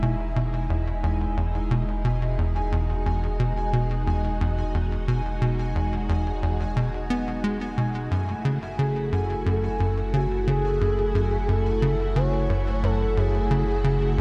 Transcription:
0.00 8.08 E1 medium
0.00 0.16 B2 loud
0.00 8.07 G#3 medium
0.00 8.07 D#4 medium
0.00 2.68 E4 medium
0.00 14.21 G#5 medium
0.36 0.68 B2 medium
0.70 0.92 E2 medium
1.03 1.26 E2 medium
1.37 1.60 E2 medium
1.71 1.84 B2 loud
2.05 2.37 B2 medium
2.38 2.61 E2 medium
2.72 2.95 E2 loud
2.72 8.07 F#4 medium
3.06 3.28 E2 medium
3.40 3.53 B2 loud
3.73 4.05 B2 medium
4.07 4.29 E2 medium
4.41 4.63 E2 loud
4.74 4.97 E2 medium
5.08 5.22 B2 loud
5.42 5.74 B2 loud
5.76 5.98 E2 medium
6.09 6.32 E2 loud
6.43 6.65 E2 medium
6.77 6.90 B2 medium
7.10 7.42 B3 loud
7.44 7.57 G#3 medium
7.78 8.10 B2 medium
8.11 14.21 F#1 medium
8.11 8.34 F#2 medium
8.11 14.21 A3 medium
8.11 14.21 E4 medium
8.11 14.21 F#4 medium
8.45 8.59 C#3 medium
8.79 9.11 C#3 loud
8.79 9.43 G#4 medium
9.12 9.35 F#2 medium
9.46 9.69 F#2 medium
9.46 10.16 A4 loud
9.80 10.03 F#2 medium
10.14 10.27 C#3 medium
10.14 10.47 F#4 medium
10.47 10.79 C#3 loud
10.47 11.50 G#4 loud
10.81 11.04 F#2 medium
11.15 11.37 F#2 loud
11.49 11.71 F#2 medium
11.49 12.18 A4 loud
11.82 11.96 C#3 loud
12.16 12.48 C#3 loud
12.16 12.85 C#5 loud
12.50 12.72 F#2 medium
12.83 13.06 F#2 loud
12.83 13.19 A4 loud
13.17 13.40 F#2 medium
13.17 14.17 G#4 loud
13.51 13.64 C#3 loud
13.84 14.16 C#3 loud

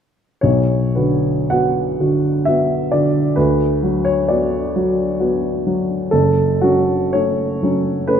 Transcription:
0.41 3.34 B1 soft
0.41 0.95 C#5 medium
0.95 1.47 D3 soft
0.95 1.48 F#4 soft
0.95 1.51 B4 soft
1.50 1.97 B3 soft
1.50 1.97 F#4 soft
1.50 2.47 F#5 medium
2.00 2.43 D3 soft
2.00 2.43 F#4 soft
2.45 2.89 B3 soft
2.45 2.89 F#4 soft
2.45 2.92 E5 medium
2.92 3.34 D3 soft
2.92 3.34 F#4 soft
2.92 3.37 D5 soft
3.36 6.07 D2 soft
3.36 4.04 B4 medium
3.83 4.24 F#3 soft
3.83 4.25 F#4 soft
4.05 4.28 C#5 medium
4.28 4.71 B3 soft
4.28 4.71 F#4 soft
4.28 5.65 D5 medium
4.76 5.16 F#3 soft
4.76 5.16 F#4 soft
5.20 5.62 B3 soft
5.20 5.61 F#4 soft
5.67 6.08 F#3 soft
5.67 6.08 F#4 soft
6.11 8.20 F#1 soft
6.11 6.62 A4 medium
6.61 7.11 F#3 soft
6.61 7.11 C#4 soft
6.61 7.14 F#4 medium
7.13 7.58 A3 soft
7.13 7.59 C#4 soft
7.13 8.07 C#5 medium
7.63 8.04 F#3 soft
7.63 8.04 C#4 soft
8.07 8.20 A3 soft
8.07 8.20 C#4 soft
8.07 8.20 B4 medium

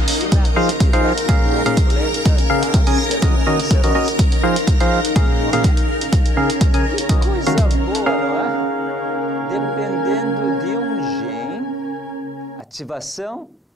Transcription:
0.00 0.33 D#4 medium
0.00 1.68 D#4 medium
0.00 0.33 D#5 medium
0.08 open hi-hat loud
0.21 closed hi-hat soft
0.32 8.07 A#4 medium
0.32 8.07 A#5 medium
0.32 kick loud
0.32 closed hi-hat medium
0.45 closed hi-hat soft
0.56 0.69 F3 medium
0.56 0.69 D#4 medium
0.56 0.69 G#4 medium
0.56 0.69 C5 medium
0.56 0.69 F5 loud
0.69 closed hi-hat soft
0.80 kick loud
0.80 closed hi-hat medium
0.93 1.13 F3 medium
0.93 1.13 D#4 medium
0.93 1.13 G#4 medium
0.93 1.13 C5 medium
0.93 1.13 F5 loud
0.93 closed hi-hat soft
1.18 closed hi-hat soft
1.29 1.63 A#2 medium
1.29 3.62 C#4 medium
1.29 1.63 C#4 medium
1.29 1.63 G#4 medium
1.29 1.63 A#4 medium
1.29 1.63 F5 medium
1.29 kick loud
1.29 closed hi-hat medium
1.66 1.77 A#2 medium
1.66 1.77 C#4 medium
1.66 1.77 G#4 medium
1.66 1.77 A#4 medium
1.66 3.62 A#4 medium
1.66 1.77 F5 loud
1.66 closed hi-hat soft
1.77 kick loud
1.77 closed hi-hat medium
1.90 closed hi-hat soft
2.14 closed hi-hat soft
2.25 kick loud
2.25 closed hi-hat medium
2.38 closed hi-hat soft
2.50 2.63 C#3 medium
2.50 2.63 C#4 medium
2.50 2.63 G#4 medium
2.50 2.63 A#4 medium
2.50 2.63 F5 medium
2.63 closed hi-hat soft
2.74 kick loud
2.74 closed hi-hat medium
2.87 2.98 C#3 medium
2.87 2.98 C#4 medium
2.87 2.98 G#4 medium
2.87 2.98 A#4 medium
2.87 2.98 G#5 medium
2.87 closed hi-hat soft
3.11 closed hi-hat soft
3.22 3.36 D#3 medium
3.22 3.36 C#4 medium
3.22 5.55 D#4 medium
3.22 3.36 F#4 medium
3.22 3.36 A#4 medium
3.22 3.36 D#5 medium
3.22 kick loud
3.22 closed hi-hat medium
3.47 3.60 D#3 medium
3.47 3.60 C#4 medium
3.47 3.60 F#4 medium
3.47 3.60 A#4 medium
3.47 3.60 D#5 loud
3.60 closed hi-hat soft
3.71 kick loud
3.71 closed hi-hat medium
3.84 3.93 D#3 medium
3.84 3.93 C#4 medium
3.84 3.93 F#4 medium
3.84 3.93 A#4 medium
3.84 3.93 D#5 medium
3.84 closed hi-hat soft
3.95 4.08 C#4 medium
3.95 4.08 F#4 medium
3.95 4.08 A#4 medium
3.95 4.08 D#5 medium
4.08 closed hi-hat soft
4.19 kick loud
4.19 closed hi-hat medium
4.32 closed hi-hat soft
4.43 4.57 F3 medium
4.43 4.57 D#4 medium
4.43 4.57 G#4 medium
4.43 4.57 C5 medium
4.43 4.57 F5 loud
4.56 closed hi-hat medium
4.67 kick loud
4.67 closed hi-hat medium
4.80 5.00 F3 medium
4.80 5.00 D#4 medium
4.80 5.00 G#4 medium
4.80 5.00 C5 medium
4.80 5.00 F5 loud
4.80 closed hi-hat soft
5.05 closed hi-hat medium
5.16 5.50 A#2 medium
5.16 5.50 C#4 medium
5.16 7.49 C#4 medium
5.16 5.50 G#4 medium
5.16 5.50 A#4 medium
5.16 5.50 F5 medium
5.16 kick loud
5.16 closed hi-hat medium
5.53 5.65 A#2 medium
5.53 5.65 C#4 medium
5.53 5.65 G#4 medium
5.53 5.65 A#4 medium
5.53 5.65 F5 medium
5.53 closed hi-hat soft
5.60 7.49 A#4 medium
5.64 kick loud
5.64 closed hi-hat medium
5.77 closed hi-hat soft
6.01 closed hi-hat soft
6.13 kick loud
6.13 closed hi-hat medium
6.26 closed hi-hat soft
6.37 6.50 C#3 medium
6.37 6.50 C#4 medium
6.37 6.50 G#4 medium
6.37 6.50 A#4 medium
6.37 6.50 F5 medium
6.50 closed hi-hat medium
6.61 kick loud
6.61 closed hi-hat medium
6.74 6.86 C#3 medium
6.74 6.86 C#4 medium
6.74 6.86 G#4 medium
6.74 6.86 A#4 medium
6.74 6.86 G#5 medium
6.74 closed hi-hat soft
6.98 closed hi-hat medium
7.09 7.23 D#3 medium
7.09 7.23 C#4 medium
7.09 7.23 F#4 medium
7.09 7.23 A#4 medium
7.09 7.23 D#5 medium
7.09 kick loud
7.09 closed hi-hat medium
7.22 closed hi-hat soft
7.47 7.58 D#3 medium
7.47 7.58 C#4 medium
7.47 7.58 F#4 medium
7.47 7.58 A#4 medium
7.47 7.58 F5 loud
7.47 closed hi-hat soft
7.58 kick loud
7.58 closed hi-hat medium
7.71 closed hi-hat soft
7.95 closed hi-hat soft
8.06 11.53 C#4 medium
8.06 11.54 C#4 medium
8.06 11.54 G#4 medium
8.06 11.54 A#4 medium
8.06 11.54 F5 medium
8.14 11.61 A#4 medium
8.21 11.69 G#5 medium

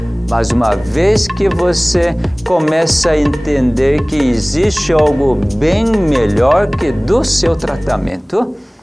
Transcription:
0.00 2.46 A#1 medium
0.28 shaker soft
0.50 kick loud
0.50 low woodblock soft
0.64 shaker medium
0.72 cross-stick medium
0.72 shaker medium
0.86 shaker soft
0.94 shaker medium
1.15 kick loud
1.15 shaker medium
1.30 low woodblock medium
1.51 kick loud
1.51 low woodblock medium
1.59 cross-stick medium
1.59 shaker medium
1.95 kick medium
2.03 shaker medium
2.24 kick loud
2.38 shaker medium
2.46 cross-stick loud
2.46 shaker medium
2.60 cross-stick soft
2.60 shaker soft
2.68 cross-stick medium
2.68 low woodblock medium
2.68 shaker medium
2.82 cross-stick medium
2.82 shaker soft
2.89 8.09 G1 medium
2.89 kick loud
2.89 shaker medium
3.04 low woodblock medium
3.25 kick loud
3.25 low woodblock medium
3.33 cross-stick loud
3.33 shaker medium
3.77 shaker medium
3.98 kick loud
3.98 low woodblock soft
4.12 shaker medium
4.20 cross-stick loud
4.20 shaker medium
4.34 shaker soft
4.41 shaker medium
4.63 kick loud
4.63 shaker medium
4.77 low woodblock medium
4.99 kick loud
4.99 low woodblock medium
5.06 cross-stick loud
5.06 shaker medium
5.42 kick medium
5.50 shaker medium
5.72 kick loud
5.86 shaker medium
5.94 cross-stick loud
5.94 shaker medium
6.08 shaker soft
6.15 low woodblock medium
6.15 shaker medium
6.29 shaker soft
6.37 kick loud
6.37 shaker medium
6.51 low woodblock soft
6.73 kick loud
6.73 low woodblock medium
6.81 cross-stick loud
6.81 shaker medium
7.24 shaker medium
7.46 kick loud
7.46 low woodblock soft
7.60 shaker medium
7.68 cross-stick loud
7.68 shaker medium
7.81 shaker soft
7.89 shaker medium

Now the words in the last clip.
mas uma vez que você começa a entender que existe algo bem melhor que do seu tratamento,